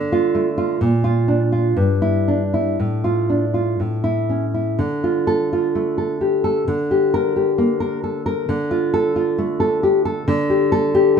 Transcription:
0.00 0.76 D3 medium
0.12 0.48 F4 medium
0.35 0.79 A3 medium
0.58 0.80 F4 medium
0.81 1.72 A#2 medium
1.04 1.41 F4 medium
1.28 1.75 D4 medium
1.52 1.76 F4 medium
1.76 2.75 G2 medium
2.02 2.42 E4 medium
2.28 2.78 D4 medium
2.54 2.78 E4 medium
2.80 3.77 A2 medium
3.04 3.44 F4 medium
3.30 3.79 D4 medium
3.54 3.79 F4 medium
3.80 4.77 A2 medium
4.04 4.45 E4 medium
4.29 4.80 C#4 soft
4.54 4.79 E4 medium
4.79 6.63 D3 medium
5.04 5.51 F4 medium
5.27 5.66 A4 medium
5.53 6.20 F4 medium
5.75 6.67 A3 medium
5.98 6.43 A4 medium
6.21 6.67 G4 medium
6.44 6.67 A4 medium
6.68 8.45 D3 medium
6.91 7.35 G4 medium
7.14 7.50 A#4 medium
7.36 8.49 G4 medium
7.58 8.48 A#3 medium
7.80 8.03 A#4 medium
8.04 8.26 A4 medium
8.26 8.48 A#4 medium
8.49 10.23 D3 medium
8.71 9.15 F4 medium
8.94 9.29 A4 loud
9.16 10.27 F4 medium
9.38 10.27 A3 medium
9.60 9.83 A4 medium
9.83 10.05 G4 medium
10.05 10.27 A4 medium
10.28 11.20 D3 loud
10.50 10.93 G4 medium
10.72 11.07 A4 loud
10.95 11.20 G4 medium

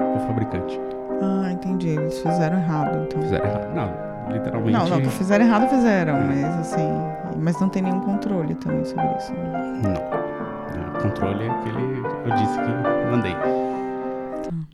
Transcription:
0.00 1.66 C2 medium
0.00 1.65 C3 medium
0.00 0.49 D#4 medium
0.00 1.07 G4 medium
0.00 1.06 C5 medium
0.00 1.04 D#5 medium
0.50 1.07 G3 soft
0.50 1.08 C4 soft
0.50 1.08 D#4 soft
1.09 1.67 G3 soft
1.09 1.67 C4 soft
1.09 1.68 D#4 soft
1.68 3.38 C3 soft
1.97 2.85 G3 soft
1.97 2.27 C5 medium
2.26 3.39 D#4 soft
2.26 2.85 C5 soft
2.26 3.10 D#5 soft
2.26 2.74 G5 medium
2.56 3.13 G4 soft
2.76 2.84 G5 medium
2.82 3.39 C5 soft
2.82 3.43 F5 medium
2.87 3.41 G3 soft
3.15 3.42 G4 soft
3.39 4.50 C5 medium
3.39 4.48 D#5 medium
3.43 5.04 G#2 medium
3.43 4.50 G#4 soft
3.72 4.51 D#3 soft
3.99 5.04 G#3 soft
4.26 4.79 C4 medium
4.53 5.05 D#3 medium
4.80 5.06 C4 medium
5.06 6.66 A2 medium
5.31 6.14 F3 soft
5.31 5.58 C5 medium
5.59 6.67 A3 soft
5.59 6.39 C5 medium
5.59 6.16 G5 medium
5.87 6.42 C4 medium
6.13 6.69 F3 medium
6.13 6.40 F5 medium
6.43 6.70 C4 soft
6.43 6.72 F5 medium
6.71 7.24 G2 medium
6.71 7.24 G4 medium
6.71 7.24 C5 medium
6.71 7.23 D#5 medium
6.98 7.25 D#3 soft
7.26 8.38 G2 soft
7.54 8.38 D3 soft
7.54 7.82 B5 soft
7.84 8.40 B3 soft
7.84 8.11 G5 soft
8.13 8.40 D4 soft
8.13 8.39 F5 soft
8.41 10.08 F2 soft
8.69 9.54 C3 soft
8.69 8.98 C5 medium
8.98 10.08 G#3 soft
8.98 9.80 C5 medium
8.98 9.52 G5 medium
9.28 9.83 C4 soft
9.54 10.10 C3 soft
9.54 9.84 F5 medium
9.84 10.11 C4 soft
9.84 10.13 D#5 medium
10.12 11.72 D2 medium
10.12 11.17 F4 soft
10.12 11.17 A4 medium
10.12 10.93 D5 medium
10.39 11.20 A2 soft
10.66 11.72 D3 soft
10.94 11.46 F3 medium
10.94 11.19 D5 medium
11.21 11.74 A2 medium
11.21 11.46 F5 medium
11.48 11.75 F3 soft
11.48 11.74 A5 medium
11.76 13.38 G2 medium
12.04 12.85 D3 medium
12.04 12.32 B4 medium
12.31 13.39 B3 medium
12.31 12.59 G5 loud
12.57 13.13 D4 medium
12.57 12.83 F5 medium
12.84 13.41 D3 medium
12.84 13.38 F4 medium
12.84 13.38 B4 medium
12.84 13.37 D5 loud
13.14 13.42 D4 medium
13.41 14.50 C3 medium
13.41 14.50 G4 medium
13.41 14.50 C5 medium
13.41 14.50 D#5 medium
13.73 14.50 G3 medium
14.02 14.50 C4 medium
14.32 14.50 D#4 medium

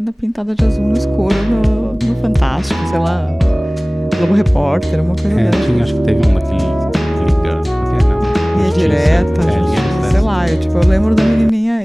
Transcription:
0.58 1.26 C#2 medium
0.58 3.37 C#4 medium
0.58 3.37 E4 medium
0.58 3.38 F#4 medium
0.58 3.38 B4 medium
0.58 2.67 D#5 medium
0.58 kick medium
0.58 closed hi-hat medium
0.95 shaker soft
1.30 1.97 G#1 medium
1.30 snare medium
1.30 closed hi-hat medium
1.64 kick medium
1.64 shaker soft
2.01 2.34 B1 loud
2.01 closed hi-hat medium
2.35 2.69 C#2 medium
2.35 kick medium
2.35 closed hi-hat soft
2.35 shaker soft
2.58 snare soft
2.70 3.38 E2 medium
2.70 2.91 G#5 soft
2.70 2.91 B5 medium
2.70 snare loud
2.70 closed hi-hat medium
2.93 3.06 E5 soft
2.93 3.06 G#5 medium
3.06 3.27 D#5 medium
3.06 3.27 F#5 medium
3.06 shaker soft
3.28 3.61 C#5 soft
3.28 3.61 E5 medium
3.40 4.08 D#2 medium
3.40 5.48 C#4 medium
3.40 5.49 D#4 medium
3.40 5.49 F#4 medium
3.40 5.49 A#4 medium
3.40 3.50 D5 medium
3.40 kick loud
3.40 closed hi-hat medium
3.49 5.53 D#5 medium
3.77 shaker medium
4.12 4.79 F#2 medium
4.12 snare medium
4.12 closed hi-hat medium
4.46 kick medium
4.46 shaker soft
4.83 5.37 D#2 medium
4.83 closed hi-hat medium
5.18 closed hi-hat soft
5.18 shaker soft
5.40 5.45 D2 soft
5.52 6.20 D2 loud
5.52 6.24 C4 medium
5.52 6.23 E4 medium
5.52 6.24 F4 medium
5.52 6.24 G4 medium
5.52 6.24 D5 medium
5.52 snare loud
5.52 closed hi-hat medium
5.88 shaker soft
6.23 6.91 C#2 loud
6.23 8.66 B3 medium
6.23 8.67 E4 medium
6.23 6.90 E4 medium
6.23 8.67 F#4 medium
6.23 8.67 C#5 medium
6.23 8.67 D#5 medium
6.23 kick loud
6.23 closed hi-hat medium
6.23 shaker medium
6.45 shaker soft
6.59 high conga soft
6.59 low conga medium
6.59 shaker soft
6.59 shaker medium
6.80 shaker soft
6.89 6.97 A#4 medium
6.93 7.67 D#2 loud
6.93 7.65 G#4 medium
6.93 snare loud
6.93 closed hi-hat medium
6.93 shaker medium
7.16 shaker soft
7.28 kick medium
7.28 low conga medium
7.28 shaker soft
7.28 shaker medium
7.50 shaker soft
7.63 8.32 B1 loud
7.63 8.02 F#4 loud
7.63 closed hi-hat medium
7.63 shaker medium
7.86 shaker soft
7.99 kick medium
7.99 closed hi-hat soft
7.99 shaker soft
8.00 8.73 G#4 loud
8.00 shaker soft
8.20 snare soft
8.20 high conga soft
8.20 shaker soft
8.34 9.03 E2 medium
8.34 snare loud
8.34 closed hi-hat medium
8.34 shaker medium
8.57 shaker soft
8.70 9.06 B3 soft
8.70 9.05 D#4 soft
8.70 9.06 E4 soft
8.70 9.06 F#4 soft
8.70 9.43 A#4 loud
8.70 9.07 D#5 medium
8.70 low conga medium
8.70 shaker soft
8.91 shaker soft
9.05 9.73 D#2 loud
9.05 11.13 A#3 medium
9.05 11.14 C#4 medium
9.05 11.14 D#4 medium
9.05 11.14 F#4 medium
9.05 11.15 C#5 medium
9.05 kick loud
9.05 closed hi-hat medium
9.05 shaker medium
9.27 shaker soft
9.41 9.78 G#4 loud
9.41 high conga soft
9.41 low conga medium
9.41 shaker soft
9.41 shaker medium
9.63 shaker soft
9.76 10.50 C#2 medium
9.76 10.22 F#4 medium
9.76 snare loud
9.76 closed hi-hat medium
9.76 shaker medium
9.99 shaker soft
10.11 kick medium
10.11 low conga medium
10.11 shaker medium
10.11 shaker soft
10.34 shaker soft
10.47 11.15 D#2 loud
10.47 11.49 D#4 medium
10.47 closed hi-hat medium
10.47 shaker medium
10.69 shaker soft
10.82 kick medium
10.82 closed hi-hat medium
10.82 shaker soft
10.82 shaker medium
11.03 high conga medium
11.03 shaker soft
11.17 11.49 D2 medium
11.17 11.49 C4 medium
11.17 11.49 F4 medium
11.17 11.49 G4 medium
11.17 11.49 D5 medium
11.17 snare loud
11.17 closed hi-hat medium
11.17 shaker medium
11.39 shaker soft

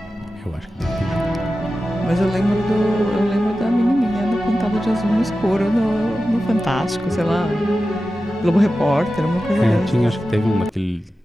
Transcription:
0.00 0.59 F#1 medium
0.00 0.83 F#2 medium
0.00 0.36 G#2 medium
0.00 1.85 F#3 soft
0.00 0.83 A#3 soft
0.00 0.58 C#4 medium
0.00 0.56 E4 soft
0.00 0.59 F#4 soft
0.00 0.83 A#4 soft
0.00 0.38 E5 medium
0.00 0.39 F#5 soft
0.00 0.17 A#5 medium
0.19 0.83 A#5 soft
0.39 0.79 F#2 medium
0.39 4.30 F#5 soft
0.60 1.33 F#4 soft
0.79 3.93 B1 medium
0.79 1.95 B2 loud
0.79 3.97 B2 medium
0.79 1.55 E3 loud
0.79 1.55 E3 medium
0.79 1.21 B3 medium
0.79 1.55 E4 loud
0.79 3.93 D5 medium
0.79 1.56 E5 loud
0.79 3.93 F#5 medium
0.79 3.93 A5 medium
0.79 concert bass drum loud
0.79 crash medium
1.08 4.98 B3 medium
1.20 1.61 D4 medium
1.34 2.13 F#4 medium
1.59 1.79 D3 medium
1.59 2.41 B3 medium
1.59 1.79 D4 medium
1.59 1.79 D5 medium
1.79 1.99 E3 medium
1.79 1.99 E4 medium
1.79 1.99 E5 medium
1.87 2.38 F#3 medium
1.98 2.38 F#3 medium
1.98 2.38 F#4 loud
1.98 2.39 F#5 medium
2.38 3.44 F#3 medium
2.38 3.57 G#3 medium
2.38 3.58 G#3 loud
2.38 3.19 C#4 medium
2.38 3.57 G#4 loud
2.38 3.55 G#5 medium
2.92 3.70 F#4 medium
3.18 4.75 B3 medium
3.45 5.01 F#3 medium
3.56 3.95 F#3 medium
3.56 3.95 F#4 medium
3.56 3.94 F#5 medium
3.71 4.49 F#4 medium
3.95 7.06 B1 medium
3.95 7.14 B2 medium
3.95 4.73 F#3 medium
3.95 4.73 F#4 loud
3.95 7.06 D5 medium
3.95 4.73 F#5 medium
3.95 7.06 F#5 medium
3.95 7.06 A5 medium
4.75 5.54 E3 medium
4.75 5.16 A3 medium
4.75 5.54 E4 loud
4.75 5.54 E5 medium
5.02 5.52 F#3 medium
5.14 5.55 G#3 medium
5.27 6.05 F#4 medium
5.53 6.32 D3 medium
5.53 6.31 D3 medium
5.53 5.93 F#3 medium
5.53 6.58 F#3 medium
5.53 6.32 D4 medium
5.53 6.33 D5 medium
5.93 6.35 A3 medium
6.32 7.09 F#3 medium
6.32 7.10 F#3 medium
6.32 6.74 B3 medium
6.32 7.09 F#4 loud
6.32 6.86 F#5 medium
6.72 7.12 D4 medium
6.84 7.62 F#4 medium
7.09 10.16 F#1 medium
7.09 10.20 F#2 medium
7.09 8.23 F#2 medium
7.09 7.87 G#3 loud
7.09 7.88 G#3 medium
7.09 7.52 C#4 medium
7.09 7.86 G#4 loud
7.09 10.17 C#5 medium
7.09 10.17 F#5 medium
7.09 7.86 G#5 loud
7.09 10.16 A5 medium
7.50 8.38 B3 medium
7.87 8.26 F#3 medium
7.87 8.26 F#4 medium
7.87 8.26 F#5 medium
8.14 8.66 C#3 medium
8.26 8.65 A3 medium
8.26 8.66 A3 medium
8.26 8.65 A4 medium
8.26 8.65 A5 medium
8.40 9.17 F#4 medium
8.65 9.68 C#3 medium
8.65 9.06 A3 medium
8.65 9.42 B3 medium
8.65 9.43 B3 medium
8.65 9.43 B4 medium
8.65 9.43 B5 medium
9.05 10.20 G#3 medium
9.18 9.93 F#4 medium
9.43 9.62 C#4 medium
9.43 9.62 C#5 loud
9.43 9.62 C#6 medium
9.62 9.82 B3 medium
9.62 9.82 B4 medium
9.62 9.81 B5 medium
9.70 10.69 C#3 soft
9.81 10.21 F#3 medium
9.81 10.19 A3 medium
9.81 10.19 A4 medium
9.81 10.17 A5 medium
9.94 10.69 F#4 medium
10.18 10.69 F#1 medium
10.18 10.69 F#2 medium
10.18 10.58 F#3 medium
10.18 10.69 A3 medium
10.18 10.69 A4 medium
10.18 10.69 C#5 medium
10.18 10.69 F#5 medium
10.18 10.69 A5 loud
10.18 10.69 A5 medium
10.59 10.69 A3 medium

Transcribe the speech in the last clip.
Eu acho que deve ter jogado. Mas eu lembro do. Eu lembro da menininha da pintada de azul no escuro no, no Fantástico, sei lá. Globo Repórter, uma coisa É, dessa. tinha, acho que teve um daquele